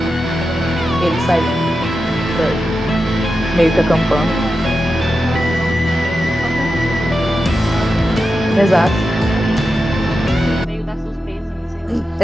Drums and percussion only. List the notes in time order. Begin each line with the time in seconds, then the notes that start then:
7.46 kick, crash
7.81 tambourine
7.99 kick
8.16 snare, open hi-hat, tambourine
8.51 tambourine
8.69 snare, tambourine
8.87 kick, open hi-hat
9.21 kick, tambourine
9.56 snare, open hi-hat, tambourine
9.74 tambourine
10.11 snare, tambourine
10.28 kick, open hi-hat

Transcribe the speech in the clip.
ele sair. Fica meio que acampando. Só pra dar um. Tipo, só pra ter certeza que ele não tá em casa, eu tava campanha. Exato. É, tipo, fala que você veio dar sei lá.